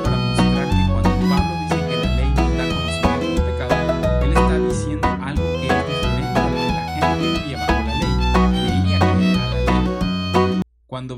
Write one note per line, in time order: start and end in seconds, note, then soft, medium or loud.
0.04 0.49 B1 medium
0.04 0.68 B2 medium
0.04 0.57 D#5 medium
0.37 0.55 F#3 medium
0.37 0.56 B3 medium
0.37 0.46 B3 medium
0.37 0.47 D#4 medium
0.37 0.56 D#4 medium
0.37 0.47 F#4 medium
0.37 0.55 F#4 medium
0.55 0.72 D#4 medium
0.55 0.71 F#4 medium
0.55 0.71 G#5 medium
0.70 1.16 F#1 medium
0.70 1.35 F#2 medium
0.70 0.88 A5 loud
0.89 1.05 C#5 soft
1.04 1.22 F#3 medium
1.04 1.22 B3 medium
1.04 1.13 B3 medium
1.04 1.22 D#4 medium
1.04 1.13 D#4 medium
1.04 1.13 F#4 medium
1.04 1.20 F#4 medium
1.04 1.21 F#5 medium
1.22 1.38 D#4 soft
1.22 1.37 F#4 medium
1.22 1.38 B5 loud
1.37 1.82 E2 medium
1.37 2.01 E2 medium
1.37 1.72 G#5 medium
1.70 2.02 E3 medium
1.70 2.02 G#3 medium
1.70 1.79 B3 medium
1.70 2.03 B3 medium
1.70 1.73 E4 medium
1.70 2.03 E4 medium
1.70 1.87 F#5 medium
1.88 2.04 D#5 medium
2.03 2.48 B1 medium
2.03 2.67 B2 medium
2.03 2.21 E5 medium
2.22 2.38 G#4 medium
2.36 2.68 E3 medium
2.36 2.69 G#3 medium
2.36 2.46 B3 medium
2.36 2.69 B3 medium
2.36 2.40 E4 medium
2.36 2.70 E4 medium
2.36 2.53 B4 medium
2.54 2.71 E5 medium
2.70 2.93 E2 medium
2.70 3.34 E2 medium
2.70 2.90 D#5 medium
2.88 3.05 E5 loud
3.03 3.32 E2 medium
3.03 3.21 E3 medium
3.03 3.21 G#3 medium
3.03 3.13 B3 medium
3.03 3.12 B3 medium
3.03 3.22 B3 medium
3.03 3.13 E4 loud
3.03 3.06 E4 medium
3.03 3.20 E4 loud
3.03 3.14 B4 loud
3.03 3.20 C#5 medium
3.03 3.14 G#5 medium
3.21 3.37 B3 medium
3.21 3.36 E4 medium
3.21 3.38 C5 medium
3.36 3.65 D#2 medium
3.36 4.00 B2 loud
3.36 4.36 B4 medium
3.69 3.98 C#2 medium
3.69 4.01 E3 medium
3.69 4.02 G#3 medium
3.69 3.80 B3 medium
3.69 3.79 B3 medium
3.69 4.02 B3 medium
3.69 3.80 E4 medium
3.69 3.74 E4 medium
3.69 4.03 E4 medium
3.69 3.80 B4 medium
3.69 3.88 D#5 loud
3.69 3.80 G#5 medium
3.89 4.02 E5 loud
4.03 4.48 B1 medium
4.03 4.67 B2 medium
4.03 4.21 D#5 loud
4.21 4.37 C#5 medium
4.35 4.68 F#3 medium
4.35 4.46 B3 loud
4.35 4.68 B3 medium
4.35 4.45 B3 medium
4.35 4.69 D#4 medium
4.35 4.45 D#4 medium
4.35 4.46 F#4 medium
4.35 4.45 F#4 medium
4.35 4.69 F#4 loud
4.35 5.02 B4 medium
4.35 4.46 D#5 medium
4.35 4.46 B5 loud
4.70 4.98 C#2 medium
4.70 5.02 G#2 medium
5.03 5.31 D#2 medium
5.03 5.35 F#2 medium
5.03 5.13 B3 medium
5.03 5.11 B3 medium
5.03 5.11 D#4 medium
5.03 5.13 F#4 medium
5.03 5.11 F#4 medium
5.03 5.13 D#5 medium
5.03 5.13 B5 loud
5.35 5.80 E2 medium
5.35 6.00 E2 medium
5.35 5.56 B4 medium
5.54 5.71 C5 medium
5.69 6.01 E3 medium
5.69 6.01 G#3 medium
5.69 5.79 B3 loud
5.69 5.78 B3 medium
5.69 6.02 B3 medium
5.69 5.79 E4 medium
5.69 5.73 E4 medium
5.69 6.02 E4 medium
5.69 5.79 B4 loud
5.69 5.87 C#5 medium
5.69 5.80 G#5 loud
5.88 6.05 D#5 medium
6.02 6.47 B1 medium
6.02 6.66 B2 loud
6.02 6.20 E5 medium
6.21 6.37 F#5 medium
6.35 6.67 E3 medium
6.35 6.68 G#3 medium
6.35 6.45 B3 medium
6.35 6.44 B3 medium
6.35 6.68 B3 medium
6.35 6.45 E4 medium
6.35 6.39 E4 medium
6.35 6.68 E4 medium
6.35 6.46 B4 medium
6.35 6.53 G#5 medium
6.35 6.46 G#5 medium
6.54 6.70 A5 loud
6.69 7.32 E2 medium
6.69 7.13 E2 loud
6.69 6.89 G#5 loud
6.87 7.03 F#5 medium
7.01 7.19 E3 medium
7.01 7.20 G#3 medium
7.01 7.12 B3 loud
7.01 7.10 B3 medium
7.01 7.20 B3 medium
7.01 7.12 E4 medium
7.01 7.05 E4 medium
7.01 7.19 E4 medium
7.01 7.12 B4 medium
7.01 7.19 E5 medium
7.01 7.12 G#5 medium
7.20 7.36 B3 medium
7.20 7.35 E4 medium
7.20 7.36 D#5 loud
7.35 7.63 D#2 medium
7.35 7.67 G#2 medium
7.35 7.53 E5 medium
7.54 7.70 F#5 loud
7.68 7.97 C#2 medium
7.68 8.00 A2 medium
7.68 7.78 B3 medium
7.68 7.77 B3 medium
7.68 7.78 E4 medium
7.68 7.71 E4 medium
7.68 7.78 B4 loud
7.68 7.86 G#5 medium
7.68 7.78 G#5 loud
7.87 8.03 A5 loud
8.01 8.46 B1 medium
8.01 8.65 B2 medium
8.01 8.19 B5 loud
8.19 8.36 A5 medium
8.34 8.66 F#3 medium
8.34 8.44 B3 medium
8.34 8.43 B3 medium
8.34 8.67 B3 medium
8.34 8.43 D#4 medium
8.34 8.67 D#4 medium
8.34 8.45 F#4 loud
8.34 8.43 F#4 medium
8.34 8.67 F#4 medium
8.34 8.45 D#5 loud
8.34 8.51 G#5 medium
8.34 8.45 B5 loud
8.52 8.69 G5 medium
8.68 9.13 F#2 medium
8.68 9.32 F#2 loud
8.68 8.85 F#5 medium
8.85 9.02 D#5 loud
9.01 9.33 F#3 medium
9.01 9.11 B3 loud
9.01 9.09 B3 medium
9.01 9.33 B3 medium
9.01 9.10 D#4 medium
9.01 9.33 D#4 medium
9.01 9.11 F#4 medium
9.01 9.10 F#4 medium
9.01 9.34 F#4 medium
9.01 9.19 C#5 medium
9.01 9.11 D#5 medium
9.01 9.11 B5 medium
9.20 9.35 E5 loud
9.34 9.79 B1 medium
9.34 9.98 B2 medium
9.34 9.53 D#5 medium
9.52 9.70 B4 loud
9.66 9.85 F#3 medium
9.66 9.85 B3 medium
9.66 9.77 B3 medium
9.66 9.76 B3 medium
9.66 9.85 D#4 medium
9.66 9.76 D#4 medium
9.66 9.78 F#4 medium
9.66 9.76 F#4 medium
9.66 9.84 F#4 medium
9.66 9.87 A4 medium
9.66 9.78 D#5 loud
9.66 9.78 B5 medium
9.85 10.01 D#4 medium
9.85 10.00 F#4 medium
9.85 10.02 C#5 medium
10.01 10.62 F#2 medium
10.01 10.46 F#2 medium
10.01 10.52 D#5 medium
10.34 10.51 F#3 medium
10.34 10.44 B3 loud
10.34 10.52 B3 medium
10.34 10.43 B3 medium
10.34 10.52 D#4 medium
10.34 10.43 D#4 medium
10.34 10.44 F#4 medium
10.34 10.43 F#4 medium
10.34 10.51 F#4 medium
10.34 10.44 D#5 loud
10.34 10.45 B5 medium
10.52 10.62 D#4 soft
10.52 10.62 F#4 medium